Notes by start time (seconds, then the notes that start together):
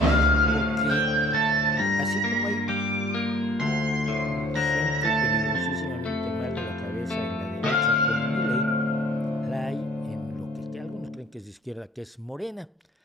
0.01 D2 D3 F4 C5 F5
0.48 A2
0.90 D3 G5
1.33 A3 A5
1.77 G2 D3 A#4 A#5
2.24 A#3
2.68 G3 D6
3.14 A#3
3.60 D2 C5 C6
4.08 A2
4.55 D3 A#5
5.03 A3 A5
5.54 F2 C3 E4 A4
6.05 A3
6.57 F3
7.10 A3
7.63 D2 A2 D3 A3 C4 F4 C5 F5
7.68 F4